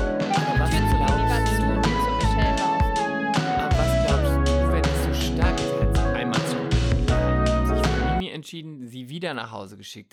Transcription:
Already playing: E3 G3 G#3 B3 D4 E4 C#5 E5
0.00 F#4 B4
0.20 snare
0.30 G5, closed hi-hat
0.36 G#5, snare, clap
0.56 B1
0.71 G#1 A5, snare, closed hi-hat
0.92 kick
1.08 A1 E3 G#3 A3 C#4 E4 B4, kick, closed hi-hat
1.46 closed hi-hat
1.68 A3 C#4 E4 G#4 B4
1.76 C#5
1.84 B5, snare, clap, closed hi-hat
2.21 G#1 A5, closed hi-hat
2.42 G#3 A3 C#4 E4 C#5, kick, snare
2.57 closed hi-hat
2.80 kick
2.96 A3 C#4 E4 G#4 C#5 G#5, closed hi-hat
3.34 F#5, snare, clap, closed hi-hat
3.56 muted fretless electric bass stroke
3.71 B1 E5, kick, snare, open hi-hat
4.07 C#2 C#3 B3 C#4 E4 G#4 B4, closed hi-hat
4.11 C#5
4.46 closed hi-hat
4.68 B3 C#4 E4 G#4 C#5
4.84 snare, clap, closed hi-hat
5.21 B1, closed hi-hat
5.42 B3 C#4 E4 G#4 C#5, kick, snare
5.58 muted fretless electric bass stroke, closed hi-hat
5.81 G#1
5.95 B3 C#4 E4 G#4 C5, kick, closed hi-hat
6.05 C#5
6.34 snare, clap, closed hi-hat
6.71 A#1, snare, open hi-hat
6.92 kick
7.07 B1 A3 B3 C#4 D#4 F#4 B4 D#5, kick, closed hi-hat
7.46 closed hi-hat
7.68 A3 C#4 D#4 F#4 G#4
7.84 F#5, snare, clap, closed hi-hat

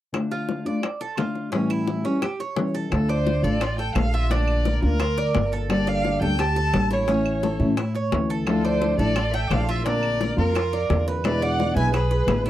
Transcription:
0.13 D3 A3 D4 F4, high bongo, claves
0.31 F4, high bongo
0.49 high bongo
0.65 A3 D4 F4 D5
0.83 muted nylon-string guitar stroke, high bongo, claves
1.01 A4, high bongo
1.17 D3 A3 D4 F4, high bongo, low bongo, claves
1.35 high bongo
1.52 A2 E3 G3 C#4 E4, high bongo
1.70 E4, claves
1.87 high bongo
2.04 E3 G3 C#4 E4, high bongo
2.22 G4, muted nylon-string guitar stroke, high bongo, claves
2.40 C#5, high bongo
2.56 E3 G3 C#4 E4, high bongo, low bongo
2.74 A4, high bongo
2.90 D2 D3 A3 D4 F4 A4, high bongo, claves
3.09 C5 D5, high bongo
3.27 high bongo
3.43 A1 A3 D4 F4 A4 D5
3.61 F4, muted nylon-string guitar stroke, high bongo, claves
3.78 A4 G5, high bongo
3.95 A#1 D3 A3 D4 F4 F5, high bongo, low bongo, claves
4.13 F4 E5, high bongo
4.30 D3 A#3 D4 F4 D5, high bongo
4.48 claves
4.65 A#4, high bongo
4.82 D2 A#3 D4 F4 A#4, high bongo
5.00 F4, muted nylon-string guitar stroke, high bongo, claves
5.18 D5, high bongo
5.34 G1 D3 A#3 D4 F4, high bongo, low bongo
5.52 A4, high bongo
5.69 D3 G3 A#3 D4 A4 D5, high bongo, claves
5.87 D5 F5, high bongo
6.05 high bongo
6.21 D2 G3 A#3 D4 A4 G5
6.38 G4 A5, muted nylon-string guitar stroke, high bongo, claves
6.56 A4, high bongo
6.73 A1 G3 A#3 D4 A4, high bongo, low bongo, claves
6.91 E4 C#5, high bongo
7.07 E3 A3 C#4 E4, high bongo
7.26 claves
7.43 A4, high bongo
7.60 A2 A3 C#4 E4, high bongo
7.77 E4, muted nylon-string guitar stroke, high bongo, claves
7.95 C#5, high bongo
8.12 D2 E3 A3 C#4 E4, high bongo, low bongo
8.30 A4, high bongo
8.46 D3 F3 A3 D4 E4 F4 A4, high bongo, claves
8.64 A4 C5 D5, high bongo
8.82 high bongo
8.97 A1 F3 A3 D4 E4 A4 D5
9.16 F4, muted nylon-string guitar stroke, high bongo, claves
9.32 A4 E5 G5, high bongo
9.49 A#1 F3 A3 D4 E4 D5 F5, high bongo, low bongo, claves
9.67 F4 C5 E5, high bongo
9.85 D3 A#3 C4 D4 F4 A#4 D5, high bongo
10.03 claves
10.21 A#4, high bongo
10.37 F2 A#3 C4 F4 A#4, high bongo
10.54 F4, muted nylon-string guitar stroke, high bongo, claves
10.73 D5, high bongo
10.89 E2 D3 A#3 C4 F4, high bongo, low bongo
11.08 B4, high bongo
11.23 B2 D3 G#3 B3 E4 B4 D5, high bongo, claves
11.42 D5 F#5, high bongo
11.60 high bongo
11.75 B1 D3 G#3 B3 E4 B4 E5 G#5
11.93 G#4 B4, muted nylon-string guitar stroke, high bongo, claves
12.11 B4, high bongo
12.27 A1 D3 G#3 B3 E4, high bongo, low bongo, claves
12.46 E4 A4, high bongo

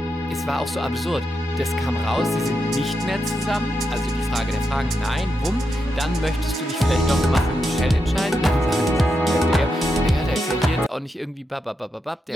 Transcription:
Already playing: E2 E3 B3 D#4 G#4, impact
2.17 A1 E3 A3 C#4 G#4
2.45 riser, maracas
2.73 maracas
2.87 maracas
3.00 maracas
3.27 maracas
3.41 maracas
3.54 maracas
3.81 maracas
3.96 maracas
4.08 maracas
4.35 maracas
4.51 maracas
4.63 maracas
4.91 maracas
5.04 maracas
5.18 maracas
5.45 maracas
5.60 maracas
5.72 maracas
6.00 maracas
6.15 maracas
6.27 maracas
6.54 maracas
6.69 maracas
6.80 E2 D#3 E3 F#3 B3 D#4 F#4 G#4, kick, closed hi-hat, crash, impact
6.96 E3
7.09 G#3, open hi-hat
7.24 E2 B3, cross-stick, closed hi-hat
7.36 B1 D#4, kick, clap, closed hi-hat
7.51 D#3
7.63 E3, open hi-hat
7.78 E1 G#3, closed hi-hat
7.91 D#3, kick, closed hi-hat
8.05 B1 E3
8.18 G#3, open hi-hat
8.32 B1 B3, cross-stick, closed hi-hat
8.44 B1 E3 B3 D#4 G#4, kick, clap, closed hi-hat
8.60 D#3
8.72 G#2 E3, open hi-hat
8.87 B1 G#3, closed hi-hat
8.99 E2 D#3 E3 B3 D#4 G#4, kick, closed hi-hat
9.14 E3
9.27 G#3, open hi-hat
9.41 E2 B3, cross-stick, closed hi-hat
9.54 B1 D#4, kick, clap, closed hi-hat
9.69 D#3
9.81 E1 E3, open hi-hat
9.96 E1 G#3, closed hi-hat
10.09 D#3, kick, closed hi-hat
10.23 B1 E3
10.36 G#3, open hi-hat
10.51 B1 B3, cross-stick, closed hi-hat
10.63 B1 D#4, kick, clap, closed hi-hat
10.77 D#3 E3 A3 C#4 G#4

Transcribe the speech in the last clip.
es war auch so absurd. Das kam raus, sie sind nicht mehr zusammen. Also die Frage der Fragen, nein, wumm. Dann möchtest du dich vielleicht doch nochmal für Michelle entscheiden. Dann sagte, sagte er, naja, da ist ja hier jetzt auch nicht irgendwie bababababab, der